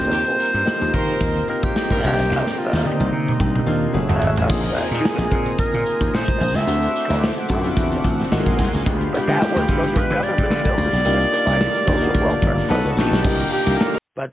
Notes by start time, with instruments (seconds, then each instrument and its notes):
Already playing: grand piano A#3 C4 D#4 F4 G4, alto saxophone C5, analog synth pad C5 G5 A#5
0.12 slap bass D#2, horn section D#3 C4 G4, closed hi-hat
0.26 closed hi-hat
0.39 horn section G3 D#4 A#4, closed hi-hat
0.53 slap bass G2, closed hi-hat
0.65 horn section G3 D#4 C5, grand piano A#3 C4 D#4 F4 G4, snare
0.81 slap bass D#2, closed hi-hat
0.93 slap bass D#3, horn section G3 D#4 C5, alto saxophone A#4, kick, closed hi-hat
1.08 closed hi-hat
1.21 slap bass D#2, grand piano A#3 C4 D#4 F4 G4, kick, closed hi-hat
1.35 closed hi-hat
1.48 grand piano A#3 C4 D#4 F4 G4, alto saxophone A#4, closed hi-hat
1.63 alto saxophone G4, kick, closed hi-hat
1.76 snare
1.90 slap bass G2, horn section G3 D#4 A#4, grand piano A#3 C4 D#4 F4 G4, kick, closed hi-hat
2.03 slap bass C2, grand piano A#3 C4 D4 D#4 G4, alto saxophone G4, open hi-hat
2.19 slap bass B1, snare, closed hi-hat
2.31 slap bass C2, snare
2.46 snare
2.59 alto saxophone F4
2.73 slap bass D#2, snare
2.85 grand piano A#3 C4 D#4 G4 D5, alto saxophone D#4, high tom
3.00 slap bass C2, high tom
3.12 slap bass C3
3.28 mid tom
3.40 slap bass C2, grand piano A#3 C4 D4 D#4 G4, kick, mid tom
3.55 mid tom
3.66 slap bass D#2, grand piano A#3 C4 D4 D#4 F4
3.92 slap bass F#1, grand piano A3 C#4 E4 F#4 G#4, analog synth pad C#5 E5 F#5 E6
4.07 slap bass G1, grand piano A3 C#4 E4 F#4 G#4, floor tom
4.21 slap bass G#1, floor tom
4.36 slap bass A1, floor tom
4.47 slap bass A#1, grand piano A#3 C4 D#4 F4 G#4, analog synth pad C5 G#5 A#5 D#6, kick, crash
4.64 closed hi-hat
4.75 grand piano A#3 C4 D#4 F4 G#4, alto saxophone G#4, closed hi-hat
4.91 slap bass A#2, snare, closed hi-hat
5.05 snare
5.18 slap bass A#1, closed hi-hat
5.31 slap bass A#2, grand piano A#3 C4 D#4 F4 G#4, kick, closed hi-hat
5.46 closed hi-hat
5.58 alto saxophone A#4, muted slap bass stroke, kick, closed hi-hat
5.74 slap bass A#2, closed hi-hat
5.86 closed hi-hat
6.01 slap bass D#2, kick, snare, closed hi-hat
6.13 slap bass A#2, alto saxophone C5, snare
6.28 kick, closed hi-hat
6.41 slap bass A#1, open hi-hat
6.54 slap bass C#2, alto saxophone E5, snare, closed hi-hat
6.66 slap bass D2, grand piano A3 C4 D4 E4 F#4, analog synth pad E5 F#5 D6, closed hi-hat
6.83 closed hi-hat
6.96 closed hi-hat
7.10 slap bass D2, snare, closed hi-hat
7.24 snare
7.38 closed hi-hat
7.48 slap bass F#2, grand piano A3 C4 D4 E4 F#4, kick, closed hi-hat
7.64 grand piano A3 C4 D4 E4 F4, closed hi-hat
7.71 grand piano F#4
7.76 slap bass E2, kick, closed hi-hat
7.92 closed hi-hat
8.04 slap bass A1, kick, closed hi-hat
8.20 snare, closed hi-hat
8.31 slap bass G#1, grand piano G#3 A#3 C4 D#4 F#4, analog synth pad A#4 G#5 C6, snare
8.46 slap bass A#1, kick, closed hi-hat
8.59 slap bass C2, kick, open hi-hat
8.74 slap bass C#2, snare, closed hi-hat
8.86 slap bass D2, grand piano G#3 B3 D4 F4 G4, analog synth pad G#3 F5 G5 B5, kick, closed hi-hat
9.01 closed hi-hat
9.13 grand piano G#3 B3 D4 F4 G4, alto saxophone G4, closed hi-hat
9.28 slap bass D3, snare, closed hi-hat
9.42 snare
9.56 slap bass D2, snare, closed hi-hat
9.68 slap bass D3, grand piano G#3 B3 D4 F4 G4, kick, closed hi-hat
9.83 closed hi-hat
9.96 alto saxophone B4, muted slap bass stroke, kick, closed hi-hat
10.10 slap bass D3, closed hi-hat
10.23 alto saxophone D5, closed hi-hat
10.38 slap bass G2, kick, closed hi-hat
10.50 slap bass D3, snare
10.65 kick, closed hi-hat
10.77 slap bass D2, open hi-hat
10.93 slap bass B1, snare, closed hi-hat
11.05 slap bass C2, grand piano A#3 D4 D#4 F4 G4, analog synth pad A#4 D6, closed hi-hat
11.20 closed hi-hat
11.33 closed hi-hat
11.46 slap bass C2, snare, closed hi-hat
11.61 snare
11.75 snare, closed hi-hat
11.87 slap bass D#2, grand piano A#3 D4 D#4 F4 G4, kick, closed hi-hat
12.01 grand piano A#3 D4 D#4 F4 F#4, closed hi-hat
12.09 grand piano G4
12.14 slap bass D2, kick, closed hi-hat
12.30 closed hi-hat
12.42 slap bass G1, kick, closed hi-hat
12.58 snare, closed hi-hat
12.68 slap bass B1, grand piano B3 C#4 D#4 F#4 A4, alto saxophone B4, analog synth pad B4 A5 C#6, snare
12.84 slap bass C#2
12.92 alto saxophone F#4
12.97 slap bass A#1, alto saxophone G4, snare
13.11 slap bass B1, snare
13.23 slap bass C2, horn section D#3 D4 G4, grand piano A#3 D4 D#4 F4 G4, analog synth pad A#4 F5 A#5 D6, kick, crash
13.40 closed hi-hat
13.53 alto saxophone G4, closed hi-hat
13.65 slap bass C2, grand piano A#3 D4 D#4 F4 G4, closed hi-hat
13.78 alto saxophone A#4, snare
13.93 grand piano A#3 D4 D#4 F4 G4, closed hi-hat